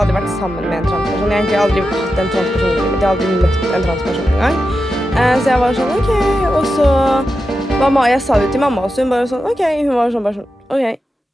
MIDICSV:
0, 0, Header, 1, 6, 480
1, 0, Start_track
1, 0, Key_signature, -2, "minor"
1, 0, Tempo, 428571
1, 945, Time_signature, 4, 2, 24, 8
1, 12064, End_track
2, 0, Start_track
2, 0, Title_t, "Clarinet"
2, 0, Program_c, 0, 71
2, 0, Note_on_c, 0, 67, 90
2, 693, Note_off_c, 0, 67, 0
2, 951, Note_on_c, 0, 67, 108
2, 1171, Note_off_c, 0, 67, 0
2, 1188, Note_on_c, 0, 67, 95
2, 1420, Note_on_c, 0, 69, 97
2, 1437, Note_off_c, 0, 67, 0
2, 1911, Note_on_c, 0, 67, 113
2, 1928, Note_off_c, 0, 69, 0
2, 2031, Note_on_c, 0, 70, 114
2, 2047, Note_off_c, 0, 67, 0
2, 2392, Note_on_c, 0, 69, 100
2, 2408, Note_off_c, 0, 70, 0
2, 2621, Note_on_c, 0, 70, 111
2, 2638, Note_off_c, 0, 69, 0
2, 2863, Note_off_c, 0, 70, 0
2, 2881, Note_on_c, 0, 70, 125
2, 3128, Note_on_c, 0, 67, 101
2, 3145, Note_off_c, 0, 70, 0
2, 3365, Note_on_c, 0, 69, 102
2, 3382, Note_off_c, 0, 67, 0
2, 3507, Note_off_c, 0, 69, 0
2, 3514, Note_on_c, 0, 70, 84
2, 3600, Note_on_c, 0, 69, 112
2, 3617, Note_off_c, 0, 70, 0
2, 4080, Note_on_c, 0, 70, 103
2, 4097, Note_off_c, 0, 69, 0
2, 4312, Note_off_c, 0, 70, 0
2, 4319, Note_on_c, 0, 70, 102
2, 4713, Note_on_c, 0, 69, 62
2, 4730, Note_off_c, 0, 70, 0
2, 4809, Note_on_c, 0, 67, 109
2, 4826, Note_off_c, 0, 69, 0
2, 5281, Note_on_c, 0, 69, 104
2, 5298, Note_off_c, 0, 67, 0
2, 5751, Note_on_c, 0, 67, 96
2, 5767, Note_off_c, 0, 69, 0
2, 5860, Note_off_c, 0, 67, 0
2, 5867, Note_on_c, 0, 70, 94
2, 6000, Note_on_c, 0, 69, 87
2, 6016, Note_off_c, 0, 70, 0
2, 6231, Note_off_c, 0, 69, 0
2, 6242, Note_on_c, 0, 70, 88
2, 6354, Note_on_c, 0, 69, 83
2, 6371, Note_off_c, 0, 70, 0
2, 6486, Note_on_c, 0, 67, 99
2, 6503, Note_off_c, 0, 69, 0
2, 8154, Note_off_c, 0, 67, 0
2, 8630, Note_on_c, 0, 67, 95
2, 8760, Note_off_c, 0, 67, 0
2, 9342, Note_on_c, 0, 67, 85
2, 9565, Note_off_c, 0, 67, 0
2, 12064, End_track
3, 0, Start_track
3, 0, Title_t, "Violin"
3, 0, Program_c, 1, 40
3, 0, Note_on_c, 1, 67, 74
3, 710, Note_off_c, 1, 67, 0
3, 945, Note_on_c, 1, 67, 99
3, 1391, Note_off_c, 1, 67, 0
3, 1419, Note_on_c, 1, 69, 106
3, 1909, Note_on_c, 1, 67, 96
3, 1926, Note_off_c, 1, 69, 0
3, 2035, Note_on_c, 1, 70, 113
3, 2052, Note_off_c, 1, 67, 0
3, 2390, Note_off_c, 1, 70, 0
3, 2395, Note_on_c, 1, 69, 104
3, 2837, Note_off_c, 1, 69, 0
3, 2880, Note_on_c, 1, 70, 101
3, 3124, Note_on_c, 1, 67, 87
3, 3141, Note_off_c, 1, 70, 0
3, 3346, Note_on_c, 1, 69, 100
3, 3363, Note_off_c, 1, 67, 0
3, 3560, Note_off_c, 1, 69, 0
3, 3567, Note_on_c, 1, 69, 80
3, 3798, Note_off_c, 1, 69, 0
3, 3816, Note_on_c, 1, 69, 99
3, 4062, Note_on_c, 1, 70, 105
3, 4078, Note_off_c, 1, 69, 0
3, 4303, Note_off_c, 1, 70, 0
3, 4312, Note_on_c, 1, 70, 85
3, 4561, Note_on_c, 1, 69, 73
3, 4578, Note_off_c, 1, 70, 0
3, 4770, Note_on_c, 1, 67, 93
3, 4787, Note_off_c, 1, 69, 0
3, 5257, Note_off_c, 1, 67, 0
3, 5274, Note_on_c, 1, 69, 107
3, 5716, Note_off_c, 1, 69, 0
3, 5731, Note_on_c, 1, 67, 91
3, 5853, Note_on_c, 1, 70, 107
3, 5870, Note_off_c, 1, 67, 0
3, 6200, Note_off_c, 1, 70, 0
3, 6206, Note_on_c, 1, 70, 80
3, 6326, Note_off_c, 1, 70, 0
3, 6332, Note_on_c, 1, 69, 85
3, 6443, Note_on_c, 1, 67, 77
3, 6460, Note_off_c, 1, 69, 0
3, 8132, Note_off_c, 1, 67, 0
3, 8623, Note_on_c, 1, 67, 112
3, 8756, Note_off_c, 1, 67, 0
3, 9331, Note_on_c, 1, 67, 80
3, 9559, Note_off_c, 1, 67, 0
3, 12064, End_track
4, 0, Start_track
4, 0, Title_t, "Upright piano"
4, 0, Program_c, 2, 0
4, 237, Note_on_c, 2, 62, 67
4, 240, Note_on_c, 2, 57, 68
4, 241, Note_on_c, 2, 53, 71
4, 351, Note_off_c, 2, 62, 0
4, 353, Note_off_c, 2, 53, 0
4, 353, Note_off_c, 2, 57, 0
4, 706, Note_on_c, 2, 53, 91
4, 706, Note_on_c, 2, 62, 77
4, 710, Note_on_c, 2, 57, 76
4, 826, Note_off_c, 2, 53, 0
4, 826, Note_off_c, 2, 62, 0
4, 828, Note_off_c, 2, 57, 0
4, 1191, Note_on_c, 2, 58, 69
4, 1195, Note_on_c, 2, 55, 70
4, 1195, Note_on_c, 2, 62, 83
4, 1308, Note_off_c, 2, 58, 0
4, 1310, Note_off_c, 2, 55, 0
4, 1310, Note_off_c, 2, 62, 0
4, 1667, Note_on_c, 2, 55, 74
4, 1670, Note_on_c, 2, 58, 70
4, 1671, Note_on_c, 2, 62, 70
4, 1786, Note_off_c, 2, 55, 0
4, 1787, Note_off_c, 2, 58, 0
4, 1788, Note_off_c, 2, 62, 0
4, 2147, Note_on_c, 2, 64, 85
4, 2148, Note_on_c, 2, 58, 65
4, 2151, Note_on_c, 2, 55, 60
4, 2266, Note_off_c, 2, 58, 0
4, 2266, Note_off_c, 2, 64, 0
4, 2268, Note_off_c, 2, 55, 0
4, 2635, Note_on_c, 2, 55, 73
4, 2635, Note_on_c, 2, 58, 65
4, 2639, Note_on_c, 2, 64, 87
4, 2750, Note_off_c, 2, 55, 0
4, 2750, Note_off_c, 2, 58, 0
4, 2752, Note_off_c, 2, 64, 0
4, 3096, Note_on_c, 2, 58, 74
4, 3099, Note_on_c, 2, 55, 75
4, 3100, Note_on_c, 2, 62, 89
4, 3221, Note_off_c, 2, 58, 0
4, 3222, Note_off_c, 2, 55, 0
4, 3223, Note_off_c, 2, 62, 0
4, 3572, Note_on_c, 2, 58, 65
4, 3575, Note_on_c, 2, 55, 72
4, 3576, Note_on_c, 2, 64, 85
4, 3698, Note_off_c, 2, 58, 0
4, 3700, Note_off_c, 2, 55, 0
4, 3701, Note_off_c, 2, 64, 0
4, 4058, Note_on_c, 2, 55, 68
4, 4059, Note_on_c, 2, 64, 72
4, 4060, Note_on_c, 2, 58, 61
4, 4181, Note_off_c, 2, 55, 0
4, 4182, Note_off_c, 2, 58, 0
4, 4182, Note_off_c, 2, 64, 0
4, 4547, Note_on_c, 2, 55, 63
4, 4547, Note_on_c, 2, 58, 64
4, 4550, Note_on_c, 2, 62, 79
4, 4665, Note_off_c, 2, 58, 0
4, 4666, Note_off_c, 2, 55, 0
4, 4667, Note_off_c, 2, 62, 0
4, 5029, Note_on_c, 2, 53, 79
4, 5029, Note_on_c, 2, 57, 74
4, 5031, Note_on_c, 2, 62, 80
4, 5147, Note_off_c, 2, 53, 0
4, 5147, Note_off_c, 2, 57, 0
4, 5147, Note_off_c, 2, 62, 0
4, 5511, Note_on_c, 2, 53, 70
4, 5512, Note_on_c, 2, 57, 67
4, 5512, Note_on_c, 2, 62, 80
4, 5627, Note_off_c, 2, 53, 0
4, 5628, Note_off_c, 2, 57, 0
4, 5628, Note_off_c, 2, 62, 0
4, 5995, Note_on_c, 2, 62, 67
4, 5997, Note_on_c, 2, 53, 70
4, 6000, Note_on_c, 2, 57, 63
4, 6109, Note_off_c, 2, 62, 0
4, 6111, Note_off_c, 2, 53, 0
4, 6112, Note_off_c, 2, 57, 0
4, 6468, Note_on_c, 2, 57, 56
4, 6471, Note_on_c, 2, 53, 63
4, 6472, Note_on_c, 2, 65, 87
4, 6585, Note_off_c, 2, 57, 0
4, 6587, Note_off_c, 2, 53, 0
4, 6588, Note_off_c, 2, 65, 0
4, 6952, Note_on_c, 2, 62, 80
4, 6954, Note_on_c, 2, 55, 73
4, 6954, Note_on_c, 2, 58, 68
4, 7068, Note_off_c, 2, 62, 0
4, 7069, Note_off_c, 2, 55, 0
4, 7069, Note_off_c, 2, 58, 0
4, 7424, Note_on_c, 2, 55, 88
4, 7428, Note_on_c, 2, 58, 78
4, 7430, Note_on_c, 2, 62, 95
4, 7543, Note_off_c, 2, 55, 0
4, 7545, Note_off_c, 2, 58, 0
4, 7546, Note_off_c, 2, 62, 0
4, 7907, Note_on_c, 2, 62, 83
4, 7909, Note_on_c, 2, 55, 75
4, 7909, Note_on_c, 2, 58, 64
4, 8025, Note_off_c, 2, 55, 0
4, 8025, Note_off_c, 2, 62, 0
4, 8026, Note_off_c, 2, 58, 0
4, 8383, Note_on_c, 2, 62, 93
4, 8385, Note_on_c, 2, 55, 75
4, 8385, Note_on_c, 2, 58, 75
4, 8503, Note_off_c, 2, 55, 0
4, 8503, Note_off_c, 2, 58, 0
4, 8503, Note_off_c, 2, 62, 0
4, 8622, Note_on_c, 2, 62, 92
4, 8623, Note_on_c, 2, 58, 81
4, 8624, Note_on_c, 2, 55, 80
4, 8756, Note_off_c, 2, 62, 0
4, 8757, Note_off_c, 2, 55, 0
4, 8757, Note_off_c, 2, 58, 0
4, 9335, Note_on_c, 2, 58, 83
4, 9336, Note_on_c, 2, 62, 89
4, 9337, Note_on_c, 2, 55, 80
4, 9561, Note_off_c, 2, 58, 0
4, 9562, Note_off_c, 2, 55, 0
4, 9562, Note_off_c, 2, 62, 0
4, 12064, End_track
5, 0, Start_track
5, 0, Title_t, "Upright bass"
5, 0, Program_c, 3, 32
5, 0, Note_on_c, 3, 33, 103
5, 129, Note_off_c, 3, 33, 0
5, 940, Note_on_c, 3, 31, 93
5, 1517, Note_off_c, 3, 31, 0
5, 1897, Note_on_c, 3, 38, 113
5, 2043, Note_off_c, 3, 38, 0
5, 2858, Note_on_c, 3, 31, 99
5, 3436, Note_off_c, 3, 31, 0
5, 3818, Note_on_c, 3, 38, 111
5, 3964, Note_off_c, 3, 38, 0
5, 4776, Note_on_c, 3, 38, 95
5, 5354, Note_off_c, 3, 38, 0
5, 5737, Note_on_c, 3, 33, 112
5, 5883, Note_off_c, 3, 33, 0
5, 6701, Note_on_c, 3, 31, 105
5, 7277, Note_off_c, 3, 31, 0
5, 7661, Note_on_c, 3, 38, 120
5, 7806, Note_off_c, 3, 38, 0
5, 8620, Note_on_c, 3, 31, 78
5, 8755, Note_off_c, 3, 31, 0
5, 9340, Note_on_c, 3, 31, 78
5, 9564, Note_off_c, 3, 31, 0
5, 12064, End_track
6, 0, Start_track
6, 0, Title_t, "Drums"
6, 940, Note_on_c, 9, 36, 84
6, 1052, Note_off_c, 9, 36, 0
6, 1174, Note_on_c, 9, 38, 83
6, 1286, Note_off_c, 9, 38, 0
6, 1417, Note_on_c, 9, 36, 63
6, 1529, Note_off_c, 9, 36, 0
6, 1654, Note_on_c, 9, 38, 95
6, 1766, Note_off_c, 9, 38, 0
6, 1899, Note_on_c, 9, 36, 102
6, 2011, Note_off_c, 9, 36, 0
6, 2027, Note_on_c, 9, 38, 23
6, 2139, Note_off_c, 9, 38, 0
6, 2142, Note_on_c, 9, 38, 90
6, 2254, Note_off_c, 9, 38, 0
6, 2380, Note_on_c, 9, 36, 84
6, 2492, Note_off_c, 9, 36, 0
6, 2504, Note_on_c, 9, 38, 25
6, 2616, Note_off_c, 9, 38, 0
6, 2617, Note_on_c, 9, 38, 95
6, 2729, Note_off_c, 9, 38, 0
6, 2741, Note_on_c, 9, 38, 56
6, 2853, Note_off_c, 9, 38, 0
6, 2860, Note_on_c, 9, 36, 86
6, 2972, Note_off_c, 9, 36, 0
6, 3105, Note_on_c, 9, 38, 83
6, 3217, Note_off_c, 9, 38, 0
6, 3338, Note_on_c, 9, 36, 61
6, 3450, Note_off_c, 9, 36, 0
6, 3579, Note_on_c, 9, 38, 91
6, 3691, Note_off_c, 9, 38, 0
6, 3819, Note_on_c, 9, 36, 100
6, 3931, Note_off_c, 9, 36, 0
6, 3942, Note_on_c, 9, 38, 26
6, 4054, Note_off_c, 9, 38, 0
6, 4057, Note_on_c, 9, 38, 90
6, 4169, Note_off_c, 9, 38, 0
6, 4298, Note_on_c, 9, 36, 90
6, 4410, Note_off_c, 9, 36, 0
6, 4539, Note_on_c, 9, 38, 90
6, 4651, Note_off_c, 9, 38, 0
6, 4661, Note_on_c, 9, 38, 58
6, 4773, Note_off_c, 9, 38, 0
6, 4780, Note_on_c, 9, 36, 87
6, 4892, Note_off_c, 9, 36, 0
6, 5024, Note_on_c, 9, 38, 83
6, 5136, Note_off_c, 9, 38, 0
6, 5260, Note_on_c, 9, 36, 70
6, 5372, Note_off_c, 9, 36, 0
6, 5502, Note_on_c, 9, 38, 93
6, 5614, Note_off_c, 9, 38, 0
6, 5740, Note_on_c, 9, 36, 101
6, 5852, Note_off_c, 9, 36, 0
6, 5862, Note_on_c, 9, 38, 25
6, 5974, Note_off_c, 9, 38, 0
6, 5981, Note_on_c, 9, 38, 87
6, 6093, Note_off_c, 9, 38, 0
6, 6221, Note_on_c, 9, 36, 77
6, 6222, Note_on_c, 9, 38, 30
6, 6333, Note_off_c, 9, 36, 0
6, 6334, Note_off_c, 9, 38, 0
6, 6339, Note_on_c, 9, 38, 30
6, 6451, Note_off_c, 9, 38, 0
6, 6463, Note_on_c, 9, 38, 89
6, 6575, Note_off_c, 9, 38, 0
6, 6588, Note_on_c, 9, 38, 64
6, 6700, Note_off_c, 9, 38, 0
6, 6704, Note_on_c, 9, 36, 75
6, 6816, Note_off_c, 9, 36, 0
6, 6948, Note_on_c, 9, 38, 97
6, 7060, Note_off_c, 9, 38, 0
6, 7184, Note_on_c, 9, 36, 68
6, 7296, Note_off_c, 9, 36, 0
6, 7310, Note_on_c, 9, 38, 34
6, 7422, Note_off_c, 9, 38, 0
6, 7424, Note_on_c, 9, 38, 94
6, 7536, Note_off_c, 9, 38, 0
6, 7663, Note_on_c, 9, 36, 89
6, 7664, Note_on_c, 9, 38, 48
6, 7775, Note_off_c, 9, 36, 0
6, 7776, Note_off_c, 9, 38, 0
6, 7903, Note_on_c, 9, 38, 68
6, 8015, Note_off_c, 9, 38, 0
6, 8144, Note_on_c, 9, 36, 74
6, 8146, Note_on_c, 9, 38, 85
6, 8256, Note_off_c, 9, 36, 0
6, 8258, Note_off_c, 9, 38, 0
6, 8268, Note_on_c, 9, 38, 71
6, 8380, Note_off_c, 9, 38, 0
6, 8387, Note_on_c, 9, 38, 71
6, 8499, Note_off_c, 9, 38, 0
6, 8502, Note_on_c, 9, 38, 67
6, 8614, Note_off_c, 9, 38, 0
6, 8621, Note_on_c, 9, 38, 75
6, 8623, Note_on_c, 9, 36, 68
6, 8733, Note_off_c, 9, 38, 0
6, 8735, Note_off_c, 9, 36, 0
6, 9342, Note_on_c, 9, 36, 95
6, 9344, Note_on_c, 9, 49, 72
6, 9454, Note_off_c, 9, 36, 0
6, 9456, Note_off_c, 9, 49, 0
6, 12064, End_track
0, 0, End_of_file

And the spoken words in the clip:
aldri vært sammen med en transperson. Jeg har egentlig aldri hatt en transperson i livet mitt. Jeg har aldri møtt en transperson engang. Eh, så jeg var sånn OK. Og så var Jeg sa det jo til mamma også. Hun bare sånn OK. Hun var sånn bare sånn OK,